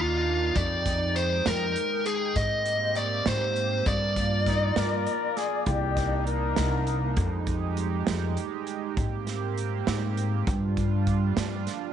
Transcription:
Already playing: upright bass D#2, analog synth pad A#3 D4 D#4, lead electric guitar F4
0.55 upright bass F2, analog synth pad G#3 D#4 G5, lead electric guitar D5, kick, closed hi-hat
0.86 kick, snare, closed hi-hat
1.16 lead electric guitar C5, closed hi-hat
1.46 upright bass F2, lead electric guitar A#4, snare, closed hi-hat
1.76 closed hi-hat
2.06 lead electric guitar G#4, closed hi-hat
2.36 upright bass G#2, analog synth pad A#3 C4 G4, lead electric guitar D#5, kick, closed hi-hat
2.66 closed hi-hat
2.95 lead electric guitar D5, closed hi-hat
3.26 upright bass G#2, lead electric guitar C5, snare, closed hi-hat
3.56 closed hi-hat
3.86 upright bass G2, analog synth pad A#3 F4 D5, lead electric guitar D5, kick, closed hi-hat
4.16 kick, snare, closed hi-hat
4.46 flugelhorn D#4, kick, snare, closed hi-hat
4.76 upright bass G2, flugelhorn A#4, snare, closed hi-hat
5.07 closed hi-hat
5.37 flugelhorn G#4, snare, closed hi-hat
5.66 upright bass C2, analog synth pad A#3 D4 D#4, flugelhorn G4, kick, closed hi-hat
5.97 kick, snare, closed hi-hat
6.27 flugelhorn A#4, closed hi-hat
6.56 upright bass C2, snare, closed hi-hat
6.87 closed hi-hat
7.16 upright bass F2, analog synth pad G#3 D#4 G4, kick, closed hi-hat
7.47 kick, closed hi-hat
7.77 closed hi-hat
8.07 upright bass F2, snare, closed hi-hat
8.37 closed hi-hat
8.67 closed hi-hat
8.97 upright bass G#2, analog synth pad A#3 C4 G4, kick, closed hi-hat
9.27 snare, closed hi-hat
9.57 closed hi-hat
9.87 upright bass G#2, snare, closed hi-hat
10.17 closed hi-hat
10.46 upright bass G2, analog synth pad G3 D4 F4, kick, closed hi-hat
10.77 kick, closed hi-hat
11.07 kick, closed hi-hat
11.37 upright bass G2, snare, closed hi-hat
11.67 snare, closed hi-hat

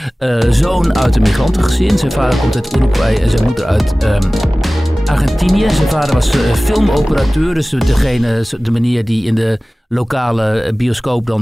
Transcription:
0.42 wobble bass G#1, string section B2 D#3 G#3 D#4 G#4, synth pluck B4, kick, closed hi-hat
0.53 wobble bass F#1
0.63 synth pluck A#4, closed hi-hat
0.74 wobble bass G#1
0.84 closed hi-hat
0.95 wobble bass B1, synth pluck G#4, closed hi-hat
0.98 closed hi-hat
1.02 wobble bass G#1, kick, closed hi-hat
1.26 wobble bass G#1, snare, clap, closed hi-hat
1.37 synth pluck F#4
1.47 closed hi-hat
1.58 wobble bass B1, synth pluck F#4
1.69 closed hi-hat
1.90 wobble bass G#1, synth pluck B4, kick, open hi-hat
2.11 closed hi-hat
2.22 synth pluck B4
2.32 wobble bass B1, snare, closed hi-hat
2.43 synth pluck A#4
2.53 closed hi-hat
2.64 closed hi-hat
2.67 closed hi-hat
2.71 wobble bass G#1, synth pluck G#4, kick, closed hi-hat
2.95 wobble bass G#1, synth pluck B4, snare, clap, closed hi-hat
3.16 kick, closed hi-hat
3.28 wobble bass D#1, synth pluck B4
3.38 closed hi-hat
3.49 synth pluck A#4
3.59 open hi-hat
3.70 wobble bass D#2
3.80 wobble bass D#1, string section A#2 G#4, synth pluck D#5, kick, closed hi-hat
3.91 wobble bass C#2
4.01 synth pluck C#5, closed hi-hat
4.12 wobble bass D#1
4.22 closed hi-hat
4.33 wobble bass G#1, synth pluck A#4, closed hi-hat
4.36 closed hi-hat
4.40 wobble bass D#1, kick, closed hi-hat
4.64 wobble bass D#2, snare, clap, closed hi-hat
4.75 synth pluck A#4
4.86 closed hi-hat
4.97 wobble bass G#1, synth pluck A#4
5.07 closed hi-hat
5.28 wobble bass D#1, synth pluck D#5, kick, open hi-hat
5.49 closed hi-hat
5.60 synth pluck D#5
5.70 wobble bass G#1, snare, closed hi-hat
5.81 synth pluck C#5
5.91 closed hi-hat
6.02 closed hi-hat
6.05 closed hi-hat
6.09 wobble bass D#1, synth pluck B4, kick, closed hi-hat
6.33 wobble bass A#1, synth pluck G#4, snare, clap, closed hi-hat
6.54 kick, closed hi-hat
6.65 synth pluck G#4
6.76 wobble bass A1, closed hi-hat
6.86 synth pluck G#4
6.97 wobble bass D#1, open hi-hat
7.18 wobble bass G#1, string section B2 D#3 G#3 D#4 G#4, synth pluck G#4, kick, snare
7.81 wobble bass G#1, synth pluck G#4, kick, crash

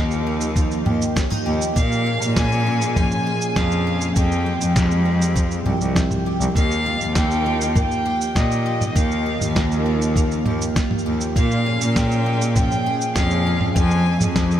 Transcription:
Already playing: cello D#2, twelve-string acoustic guitar D#3 F3 A#3 D#4 G4, ambient pad F3 A#3 D#4 G4
0.11 cabasa
0.27 twelve-string acoustic guitar D#4
0.41 cabasa
0.56 twelve-string acoustic guitar F3, kick, cabasa
0.71 cabasa
0.86 cello D#2, twelve-string acoustic guitar G4, mid tom
1.02 cabasa
1.16 twelve-string acoustic guitar C#4, kick, snare, cabasa
1.30 twelve-string acoustic guitar D#4, mid tom, cabasa
1.46 cello D#2, twelve-string acoustic guitar G4
1.62 cabasa
1.76 twelve-string acoustic guitar A#2, cello A#2, ambient pad F3 C#4 G#4, violin F5, kick, cabasa
1.92 cabasa
2.06 twelve-string acoustic guitar C#4
2.22 cello A#2, cabasa
2.36 twelve-string acoustic guitar G#3, violin G#5, kick, snare, cabasa
2.52 cabasa
2.67 twelve-string acoustic guitar C#4
2.81 cabasa
2.96 twelve-string acoustic guitar F3, violin G#5, kick, mid tom, cabasa
3.11 cabasa
3.27 twelve-string acoustic guitar G#4
3.41 cabasa
3.56 cello F2, twelve-string acoustic guitar C#4, violin F5, kick, snare, cabasa
3.71 cabasa
3.87 twelve-string acoustic guitar G#4
4.01 cabasa
4.16 cello F2, twelve-string acoustic guitar F2, ambient pad G#3 C4 G4, violin G5, kick, cabasa
4.32 cabasa
4.46 twelve-string acoustic guitar C4
4.61 cello F2, cabasa
4.76 twelve-string acoustic guitar G#3, kick, snare, cabasa
4.91 cabasa
5.05 twelve-string acoustic guitar C4
5.22 cabasa
5.36 twelve-string acoustic guitar F3, kick, cabasa
5.51 cabasa
5.66 cello C2, twelve-string acoustic guitar G4, mid tom
5.81 cello C2, cabasa
5.96 twelve-string acoustic guitar C4, kick, snare, cabasa
6.11 mid tom, cabasa
6.26 twelve-string acoustic guitar G4
6.41 cello C2, cabasa
6.56 cello D#2, twelve-string acoustic guitar D#3, ambient pad F3 A#3 D#4, violin F5, kick, cabasa
6.71 cabasa
6.86 twelve-string acoustic guitar F4
7.01 cello D#2, cabasa
7.15 twelve-string acoustic guitar A#3, violin G5, kick, snare, cabasa
7.31 cabasa
7.46 twelve-string acoustic guitar F4
7.61 cabasa
7.75 twelve-string acoustic guitar A#3, violin G5, kick, mid tom, cabasa
7.91 cabasa
8.06 twelve-string acoustic guitar G4
8.21 cabasa
8.36 cello A#2, twelve-string acoustic guitar F4, violin D#5, kick, snare, cabasa
8.51 cabasa
8.66 twelve-string acoustic guitar G4
8.81 mid tom, cabasa
8.96 cello D#2, twelve-string acoustic guitar D#3, violin F5, kick, cabasa
9.11 cabasa
9.26 twelve-string acoustic guitar F4
9.41 cello D#2, mid tom, cabasa
9.56 twelve-string acoustic guitar A#3, kick, snare, cabasa
9.72 cabasa
9.86 twelve-string acoustic guitar F4
10.02 cabasa
10.16 twelve-string acoustic guitar A#3, kick, cabasa
10.31 cabasa
10.46 cello D#2, twelve-string acoustic guitar G4, mid tom
10.61 cabasa
10.76 twelve-string acoustic guitar F4, kick, snare, cabasa
10.91 mid tom
10.98 cabasa
11.06 cello D#2, twelve-string acoustic guitar G4
11.21 cabasa
11.36 cello A#2, twelve-string acoustic guitar A#2, ambient pad F3 C#4 G#4, violin F5, kick, cabasa
11.51 cabasa
11.66 twelve-string acoustic guitar C#4
11.81 cello A#2, cabasa
11.96 twelve-string acoustic guitar G#3, violin G5, kick, snare, cabasa
12.11 cabasa
12.26 twelve-string acoustic guitar C#4
12.41 cabasa
12.56 twelve-string acoustic guitar F3, violin G5, kick, mid tom, cabasa
12.71 cabasa
12.86 twelve-string acoustic guitar G#4
13.01 cabasa
13.16 cello F2, twelve-string acoustic guitar C#4, violin F5, kick, snare, cabasa
13.31 cabasa
13.47 twelve-string acoustic guitar G#4
13.61 mid tom
13.76 twelve-string acoustic guitar F2, cello F2, ambient pad G#3 C4 G#4, violin G#5, kick, cabasa
13.91 cabasa
14.06 twelve-string acoustic guitar C4
14.21 cello F2, mid tom, cabasa
14.36 twelve-string acoustic guitar G#3, kick, snare, cabasa
14.51 cabasa

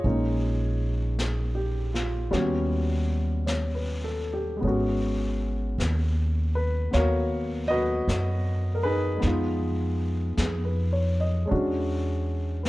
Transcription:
Already playing: grand piano F4 G#4 C#5
0.04 upright bass A#1, grand piano G#3 A#3 C#4 D#4, brush sweep
1.19 grand piano G#4, brush sweep, snare, hi-hat pedal
1.55 grand piano G4
1.94 grand piano F4, snare
2.31 upright bass D#2, grand piano G3 B3 C#4 F#4, brush sweep, snare
3.46 grand piano C#5, brush sweep, snare, hi-hat pedal
3.75 grand piano B4
4.04 grand piano A4
4.33 grand piano G4
4.57 grand piano G#3 B3
4.63 upright bass G#1, grand piano C#4, brush sweep
4.67 grand piano F#4
5.78 upright bass D#2, brush sweep, snare, hi-hat pedal
6.55 grand piano B4
6.91 upright bass D#2, grand piano B3 C#5 F5, brush sweep, snare
6.96 grand piano F#4 A#4
7.68 grand piano F#4 B4 D#5
8.08 upright bass F#2, brush sweep, snare, hi-hat pedal
8.75 grand piano A#4
8.83 grand piano D#4 G#4 B4
9.17 grand piano G#3 B3
9.22 upright bass F2, grand piano D#4, brush sweep, snare
9.27 grand piano F4
10.37 upright bass F2, grand piano G#4, brush sweep, snare, hi-hat pedal
10.65 grand piano B4
10.93 grand piano C#5
11.20 grand piano D#5
11.45 grand piano G#3 C#4 D4
11.51 upright bass E2, grand piano F#4, brush sweep
12.63 grand piano B4

